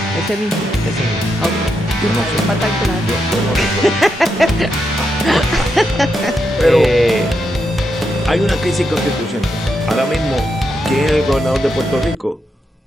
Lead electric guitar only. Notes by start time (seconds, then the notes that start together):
5.66 C5
6.13 D5
6.59 C5
6.83 D5
7.07 E5
7.30 C5
7.78 C5
9.68 D5
9.91 E5
10.15 E5
10.36 G5
10.72 A5
11.09 D5
11.31 E5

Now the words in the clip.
Ese mismo. Ese mismo. Ok. Yo no sé. para estar claro. Yo, yo no recuerdo. Pero eh, hay una crisis constitucional. Ahora mismo, ¿quién es el gobernador de Puerto Rico?